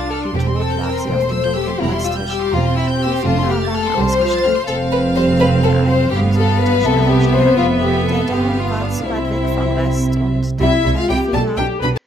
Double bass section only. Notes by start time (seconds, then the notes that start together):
Already playing: C2
0.34 E1
1.07 E1
1.80 E1
2.53 E1
3.25 F1
3.97 C2
4.68 F1
6.12 G1
6.84 C2
7.57 F1
8.31 G1
9.06 C2
10.60 C2
10.85 C2
11.09 C2
11.33 B1
11.57 B1
11.82 B1